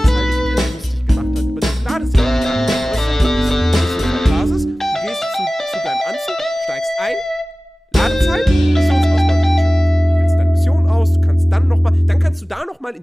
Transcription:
<<
  \new Staff \with { instrumentName = "Overdriven electric guitar" } { \time 4/4 \key e \minor \tempo 4 = 114 b'4 r2. | <c'' e''>8 <c'' e''>8 <c'' e''>8 <a' d''>8 <a' d''>8 <a' d''>8 <c' a'>8 <c' a'>8 | r4 g''16 e''16 d''16 e''16 g''16 e''16 d''16 e''16 g''16 e''16 d''16 e''16 | e''2 r4 c''4 |
r8 e''16 g''16 e''16 g''16 e''16 g''16 e''2~ | e''1 | }
  \new Staff \with { instrumentName = "Tine electric piano" } { \time 4/4 \key e \minor <a c' dis'>4 r4 <a c' dis'>4 r8 <a c' dis'>8 | <b c' g'>4 r4 <b c' g'>4 r8 <b c' g'>8 | <g d' fis'>4 r2. | r2. <a ees' g'>8 <a ees' f'>8 |
<g d' fis'>1~ | <g d' fis'>1 | }
  \new Staff \with { instrumentName = "Sub bass" } { \clef bass \time 4/4 \key e \minor b,,8. b,,8 r16 b,,8. b,,8 r16 b,,8 r16 b,,16 | a,,8 r16 a,16 r16 a,,16 a,,8 r16 g,,8 e,8 r16 fis,,16 r16 | e,,8. r2. r16 | r2. f,,8 f,,16 r16 |
e,1~ | e,1 | }
  \new DrumStaff \with { instrumentName = "Drums" } \drummode { \time 4/4 <hh bd>8 hh8 <hh sn tamb>8 hh8 <hh bd>8 hh8 <hh sn tamb>8 hh8 | <hh bd>8 hh8 <hh sn tamb>8 hh8 <hh bd>8 hh8 <hh sn tamb>8 hh8 | <cymc hh bd>4 r4 r4 r4 | r4 r4 r4 <hh bd sn tamb>8 <hh bd>8 |
<cymc bd>4 r4 r4 r4 | r4 r4 r4 r4 | }
>>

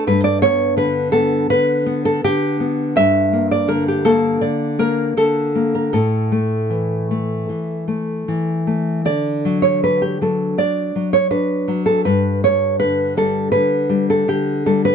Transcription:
\new Staff \with { instrumentName = "Nylon-string guitar" } { \time 4/4 \key g \lydian \tempo 4 = 81 << { b'16 d''16 cis''8 b'8 a'8 b'8. a'16 g'4 | e''8. d''16 bes'16 g'16 a'8 d''8 bes'8 a'8. bes'16 | a'2.~ a'8 r8 | d''8. cis''16 b'16 g'16 a'8 d''8. cis''16 b'8. a'16 |
b'8 cis''8 b'8 a'8 b'8. a'16 g'8 a'16 b'16 | } \\ { g,8 b8 d8 b8 d8 b8 d8 b8 | g,8 bes8 d8 bes8 d8 bes8 d8 bes8 | a,8 a8 e8 a8 e8 a8 e8 a8 | d8 fis8 d'8 fis8 d'8 fis8 d'8 fis8 |
g,8 g8 d8 g8 d8 g8 d8 g8 | } >> }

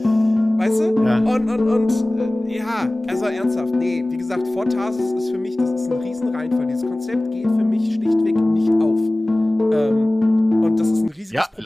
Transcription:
<<
  \new Staff \with { instrumentName = "Steel tongue drum" } { \time 6/8 \key a \mixolydian \tempo 4. = 65 r8 a8 a'8 cis'4 a'8 | b8 b'4 b8 fis'8 r8 | r4 fis'8 r8 fis'4 | r8 b'8 b4 fis'8 b8 |
r4 e'8 a8 e'4 | a8 a'8 a4 e'8 a8 | }
  \new Staff \with { instrumentName = "Steel tongue drum" } { \time 6/8 \key a \mixolydian a4. a4 a8 | r2 r8 b8 | b4. b4. | b4. b4. |
a4. r4. | r4. a4. | }
>>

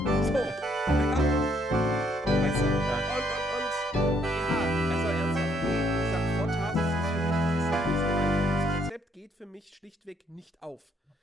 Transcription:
<<
  \new Staff \with { instrumentName = "Violin" } { \time 4/4 \key g \major \tempo 4 = 108 r1 | r4 b''8 c'''8 b''4 a''4 | \key e \minor r1 | r1 | }
  \new Staff \with { instrumentName = "Bandoneon" } { \time 4/4 \key g \major << { a''8 g''8 fis''4 e''4 d''4 | g''2. d''8 e''8~ | \key e \minor e''4. g''2 fis''8 | e''8 d''8 e''8. d''4.~ d''16 f''8 | } \\ { d''4 <a' b'>4 <a' c''>4 <fis' a'>4 | <b' d''>2. r8 <g' b'>8~ | <g' b'>4. <cis'' e''>2 r8 | <gis' b'>4 <gis' b'>8. <f' b'>2 r16 | } >> }
  \new Staff \with { instrumentName = "Vibraphone" } { \time 4/4 \key g \major r1 | <a' b' d''>8 <a' b' d''>8 r2 <a' b' d''>8 r8 | \key e \minor r1 | r1 | }
  \new Staff \with { instrumentName = "Bandoneon" } { \time 4/4 \key g \major <b g' a'>8 r4 <b g' a'>8 <c' d' fis'>8 r8 <c' d' fis'>8 r8 | <b d' g'>8 <b d' g'>8 r2 <b d' g'>8 r8 | \key e \minor <d' e' g'>2 <cis' g' a'>2 | <b e' gis'>2 <b f' g'>2 | }
  \new Staff \with { instrumentName = "Grand piano" } { \clef bass \time 4/4 \key g \major <g,, g, d a b g'>8 r4 <d, d a b g'>8 <d, d a c' fis'>8 r8 <a,, a, d a c' fis'>8 r8 | <b, d g>8 <b, d g>8 r2 <b, d g>8 r8 | \key e \minor <e, e b d' g'>2 <a,, a, e a cis' g'>2 | <e, e gis b gis'>2 <g,, g, d g b f'>2 | }
  \new Staff \with { instrumentName = "Double bass" } { \clef bass \time 4/4 \key g \major g,,8 r4 d,8 d,8 r8 a,,8 r8 | g,,8 g,,8 r2 g,,8 r8 | \key e \minor e,2 a,,2 | e,2 g,,2 | }
>>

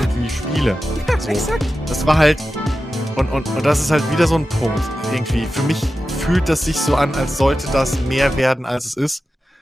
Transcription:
<<
  \new Staff \with { instrumentName = "Trumpet section" } { \time 4/4 \key a \dorian \tempo 4 = 114 r4 c''16 c''16 r2 r8 | r8. a'16 r2 r8 g'16 e'16 | r8. g'4 r2 r16 | r8. a'16 r2 r8 fis'16 r16 | }
  \new Staff \with { instrumentName = "String machine" } { \time 4/4 \key a \dorian << { <c' d''>1 | <a c'''>1~ | <a c'''>2.~ <a c'''>8 <c' d''>8~ | <c' d''>1 | } \\ { fis'1 | g'1 | a'2.~ a'8 fis'8~ | fis'1 | } >> }
  \new Staff \with { instrumentName = "Analog polysynth" } { \time 4/4 \key a \dorian <d fis a c' e'>16 r8 <d fis a c' e'>8. <d fis a c' e'>16 r16 <d fis a c' a'>16 r16 <d fis a c' e'>16 r8 <d fis a c' e'>8. | <c g a b e'>16 r8 <c g a b e'>8. <c g a b e'>16 r16 <c g a b g'>16 r16 <c g a b e'>16 r8 <c g a b e'>8. | <c g a b e'>16 r8 <c g a b e'>8. <c g a b e'>16 r16 <c g a b g'>16 r16 <c g a b e'>16 r8 <d fis a c' e'>8. | <d fis a c' e'>16 r8 <d fis a c' e'>8. <d fis a c' e'>16 r16 <d fis a c' a'>16 r16 <d fis a c' e'>16 r8 <d fis a c' e'>8. | }
  \new Staff \with { instrumentName = "Analog synth bass" } { \clef bass \time 4/4 \key a \dorian d,8 d,,16 d,16 d,16 r16 d,,8 d,16 r16 d,,16 d,,16 d,8 d,,16 d,,16 | a,,8 a,16 r16 a,,16 r16 a,8 a,,8 a,16 a,16 a,,8 a,16 a,16 | a,,8 a,16 a,,16 a,,16 r16 a,8 a,,8 a,16 a,16 a,,8 d,,16 d,,16 | d,8 d,,16 r16 d,16 r16 d,,8 d,8 d,,16 d,,16 d,8 d,,16 d,,16 | }
  \new DrumStaff \with { instrumentName = "Drums" } \drummode { \time 4/4 <hh bd>8 hho16 hh16 <hh bd sn>16 hh16 hho16 hh16 <hh bd>16 hh16 <hho sn>16 hh16 <hh bd sn>16 hh16 hho16 hh16 | <hh bd>8 hho16 hh16 <hh bd sn>8 hho16 hh16 <hh bd>8 hho16 hh16 <hh bd sn>16 hh16 hho16 hh16 | <hh bd>8 hho16 hh16 <hh bd sn>16 hh16 hho16 hh16 <hh bd>16 hh16 <hho sn>16 hh16 <hh bd sn>16 hh16 hho16 hh16 | <hh bd>8 hho16 hh16 <hh bd sn>8 hho16 hh16 <hh bd>8 hho16 hh16 <hh bd sn>16 hh16 hho16 hh16 | }
>>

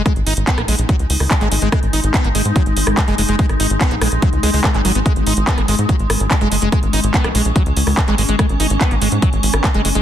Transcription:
<<
  \new Staff \with { instrumentName = "Synth drone" } { \time 4/4 \key gis \minor \tempo 4 = 144 <gis dis'>1~ | <gis dis'>1~ | <gis dis'>1 | cis'1~ |
cis'1~ | cis'1 | }
  \new Staff \with { instrumentName = "Acid bass" } { \clef bass \time 4/4 \key gis \minor gis16 r16 dis'16 r16 b16 ais16 gis16 r16 fis16 r8. gis16 gis16 gis16 gis16 | gis16 r16 dis'16 r16 b16 ais16 gis16 r16 fis16 r8. gis16 gis16 gis16 gis16 | gis16 r16 dis'16 r16 b16 ais16 gis16 r16 fis16 r16 gis16 gis16 r16 gis16 fis16 b16 | gis16 r16 dis'16 r16 b16 ais16 gis16 r16 fis16 r8. gis16 gis16 gis16 gis16 |
gis16 r16 dis'16 r16 b16 ais16 gis16 r16 fis16 r8. gis16 gis16 gis16 gis16 | gis16 r16 dis'16 r16 b16 ais16 gis16 r16 fis16 r8. gis16 gis16 gis16 gis16 | }
  \new Staff \with { instrumentName = "Analog synth bass" } { \clef bass \time 4/4 \key gis \minor r16 gis,,16 gis,,16 gis,,16 r16 ais,,16 ais,,16 ais,,16 r16 cis,16 cis,16 cis,16 r16 gis,,16 gis,,16 gis,,16 | r16 gis,,16 gis,,16 gis,,16 r16 gis,,16 gis,,16 gis,16 r16 gis,,16 gis,,16 gis,,16 r16 fis,,16 fis,,16 fis,,16 | r16 gis,,16 gis,,16 gis,,16 r16 ais,,16 ais,,16 ais,,16 r16 cis,16 cis,16 cis,16 r16 gis,,16 gis,,16 gis,,16 | r16 gis,,16 gis,,16 gis,,16 r16 gis,,16 gis,,16 gis,16 r16 gis,,16 gis,,16 gis,,16 r16 fis,,16 fis,,16 fis,,16 |
r16 gis,,16 gis,,16 gis,,16 r16 ais,,16 ais,,16 ais,,16 r16 cis,16 cis,16 cis,16 r16 gis,,16 gis,,16 gis,,16 | r16 gis,,16 gis,,16 gis,,16 r16 gis,,16 gis,,16 gis,16 r16 gis,,16 gis,,16 gis,,16 r16 fis,,16 fis,,16 fis,,16 | }
  \new DrumStaff \with { instrumentName = "Drums" } \drummode { \time 4/4 <hh bd ss>16 hh16 hho16 hh16 <hc hh bd>16 <hh ss>16 hho16 hh16 <hh bd>16 hh16 hho16 <hho ss>16 <hc hh bd>16 <hc hh>16 hho16 hh16 | <hh bd ss>16 hh16 hho16 hh16 <hc hh bd>16 hh16 hho16 hh16 <hh bd>16 hh16 hho16 <hh ss>16 <hc hh bd>16 hh16 hho16 hh16 | <hh bd>16 <hh ss>16 hho16 hh16 <hc hh bd>16 hh16 <hho ss>16 hh16 <hh bd>16 hh16 hho16 hho16 <hc bd ss>16 <hc hh>16 hho16 hh16 | <hh bd>16 hh16 hho16 hh16 <hc hh bd>16 <hh ss>16 hho16 hh16 <hh bd>16 hh16 <hho ss>16 hh16 <hc hh bd>16 hh16 hho16 hh16 |
<hh bd ss>16 hh16 hho16 hh16 <hc hh bd>16 <hh ss>16 hho16 hh16 <hh bd>16 hh16 hho16 <hho ss>16 <hc hh bd>16 <hc hh>16 hho16 hh16 | <hh bd ss>16 hh16 hho16 hh16 <hc hh bd>16 hh16 hho16 hh16 <hh bd>16 hh16 hho16 <hh ss>16 <hc hh bd>16 hh16 hho16 hh16 | }
>>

